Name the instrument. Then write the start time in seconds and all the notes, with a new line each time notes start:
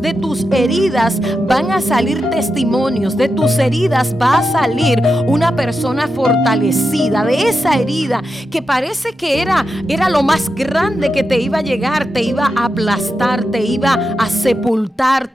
felt piano
Already playing: D#2 F3 G3 F4 G4 D#5
0.04 F3
0.16 G3
0.26 F4
0.39 G3
0.51 F2 C5
0.66 G#3
0.77 G4
0.91 G#3
1.03 F3
1.14 G#3
1.24 G4 D5
1.37 G#3
1.48 G3 C5
1.60 G#3
1.73 G4
1.85 G#3
1.97 F2 G#4
2.09 F3
2.23 G4 F5
2.35 G#3
2.47 F3
2.59 G#3
2.71 G4
2.83 G#3
2.95 G3
3.06 G#3
3.17 G4
3.30 G#3
3.41 A#2 D#5
3.53 F4
3.64 A#3
3.75 F4
3.87 A#3
3.99 F4
4.11 A#3
4.22 F4
4.33 D#4 G5
4.46 F4
4.58 A#3
4.70 F4
4.81 A#2 F5
4.93 A#3
5.04 F4 D#5
5.16 A#3
5.28 F3
5.40 F4
5.53 A#3
5.65 F4
5.77 D#4
5.88 F4
6.02 A#3
6.14 F4
6.25 C3 F5
6.38 C4
6.50 D#4
6.62 C4
6.75 G3
6.86 C4
6.99 D#4 D#5
7.11 C4
7.24 A#3 D5
7.36 C4
7.49 D#4
7.64 C4
7.72 C3 D#3 G3 C4 C5
9.34 D#2 A#4
9.47 G3
9.59 F4
9.71 G3
9.84 F3
9.96 G3
10.05 F4 C5
10.20 G3
10.31 F3 A#4
10.44 G3
10.57 F4
10.67 G3
10.81 D#2 G4
10.94 F3
11.05 F4 D#5
11.19 G3
11.31 F3
11.45 G3
11.56 F4
11.67 G3
11.79 F3
11.92 G3
12.04 F4
12.15 G3
12.20 D5
12.26 F2 C5
12.39 G#3
12.51 G4
12.63 G#3
12.74 F3
12.86 G#3
12.96 G4 D5
13.07 G#3 A#4
13.20 G3 C5
13.32 G#3
13.44 G4
13.58 G#3
13.69 F2 G#4
13.83 F3
13.94 G4 F5
14.07 G#3
14.20 F3
14.32 G#3
14.43 G4
14.54 G#3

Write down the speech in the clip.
De tus heridas van a salir testimonios. De tus heridas va a salir una persona fortalecida. De esa herida que parece que era, era lo más grande que te iba a llegar, te iba a aplastar, te iba a sepultar,